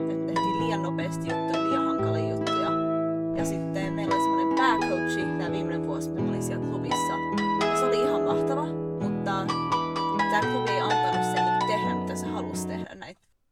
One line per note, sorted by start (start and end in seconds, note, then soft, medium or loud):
0.00 1.96 A2 medium
0.00 0.59 E3 medium
0.00 0.59 C#4 medium
0.00 1.01 E4 medium
0.00 1.97 G4 medium
0.36 1.26 B5 loud
0.59 1.27 E3 medium
0.59 1.70 C#4 medium
1.01 2.40 E4 medium
1.27 2.67 E3 medium
1.27 1.51 A5 medium
1.54 2.43 E5 medium
1.71 1.95 C#4 medium
1.98 4.75 A2 medium
1.98 4.76 G4 medium
2.41 3.82 E4 medium
2.47 3.14 E5 loud
2.68 3.38 E3 medium
3.38 4.08 E3 medium
3.38 4.49 C#4 medium
3.82 5.21 E4 medium
4.08 5.48 E3 medium
4.08 4.55 B5 loud
4.51 4.75 C#4 medium
4.57 4.79 B5 medium
4.78 7.57 E2 medium
4.78 7.56 G#4 medium
4.78 6.16 G#5 medium
5.21 6.61 D4 medium
5.48 6.88 E3 medium
6.18 6.89 B2 medium
6.18 7.31 G#3 medium
6.62 7.56 D4 medium
6.89 8.29 E3 medium
6.89 7.36 B5 loud
7.32 9.00 G#3 medium
7.38 7.60 B5 loud
7.59 10.41 E2 medium
7.59 10.38 G#4 medium
7.59 8.97 G#4 loud
7.59 8.97 E5 loud
8.03 9.44 D4 medium
8.30 9.70 E3 medium
9.00 9.71 B2 medium
9.00 10.13 G#3 medium
9.45 10.39 D4 medium
9.45 9.70 B5 medium
9.50 9.71 D6 medium
9.71 10.41 E3 medium
9.71 9.93 B5 medium
9.71 9.94 D6 medium
9.96 10.17 B5 medium
9.96 10.18 D6 medium
10.14 10.41 G#3 medium
10.19 10.40 G#5 medium
10.19 10.41 B5 medium
10.41 11.82 B2 medium
10.41 12.85 A4 medium
10.41 10.63 G5 medium
10.41 10.64 B5 medium
10.67 10.87 G5 medium
10.67 10.89 B5 medium
10.85 12.25 D#4 medium
10.90 11.11 F#5 medium
10.90 11.12 A5 medium
11.13 12.52 F#3 medium
11.13 11.34 F#5 medium
11.13 11.35 A5 medium
11.36 11.58 F#5 medium
11.36 11.59 A5 loud
11.61 12.85 B5 medium
11.82 12.85 F#2 medium
11.82 12.85 B3 medium
12.26 12.85 D#4 medium
12.53 12.85 F#3 medium